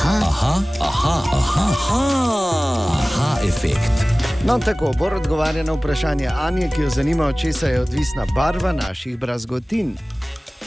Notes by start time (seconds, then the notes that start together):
Already playing: F4 F5
0.00 A#1 D5
0.21 A#1, kick, cross-stick, snare
0.32 closed hi-hat
0.42 closed hi-hat
0.63 D2
0.73 closed hi-hat
0.79 A#1
0.84 F4, snare, clap
0.94 F2, kick
1.05 F2, kick
1.15 closed hi-hat
1.26 A#1 F5, kick, closed hi-hat
1.47 A#1
1.57 A#1, kick, closed hi-hat
1.68 D5
1.89 F2, kick, cross-stick, closed hi-hat
2.09 snare, clap, closed hi-hat
2.30 closed hi-hat
2.51 F2 F4
2.62 closed hi-hat
2.83 closed hi-hat
2.93 A#1 F5, kick, closed hi-hat
3.15 A#2
3.25 closed hi-hat
3.36 G#1 D5, closed hi-hat
3.57 A#1, kick, cross-stick, snare
3.67 closed hi-hat
3.74 closed hi-hat
3.81 closed hi-hat
3.99 A#2
4.09 closed hi-hat
4.20 F4, snare, clap
4.30 A#1, kick
4.41 A#2, kick
4.51 closed hi-hat
4.61 G#1 F#5, kick, closed hi-hat
4.83 G#2
4.93 G#1, kick, closed hi-hat
5.04 B4
5.24 G#1, kick, cross-stick, closed hi-hat
5.45 snare, clap, closed hi-hat
5.66 closed hi-hat
5.87 G#1 F#4
5.98 closed hi-hat
6.19 A#1, closed hi-hat
6.29 G#1 F#5, kick, closed hi-hat
6.50 G#1
6.61 closed hi-hat
6.71 G#1 B4, closed hi-hat
6.92 G#1, kick, cross-stick, snare
7.03 closed hi-hat
7.13 closed hi-hat
7.34 B1
7.45 closed hi-hat
7.50 G#1
7.54 F#4, snare, clap
7.66 D#2, kick
7.76 D#2, kick
7.87 closed hi-hat
7.97 D#1 A#5, kick, closed hi-hat
8.18 D#1
8.29 D#1, kick, closed hi-hat
8.39 D#5
8.60 A#1, kick, cross-stick, closed hi-hat
8.81 snare, clap, closed hi-hat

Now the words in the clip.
aha, aha, aha, aha, efekt. No, tako, Bor odgovarja na vprašanje Anje, ki jo zanima, od česa je odvisna barva naših brazgotin.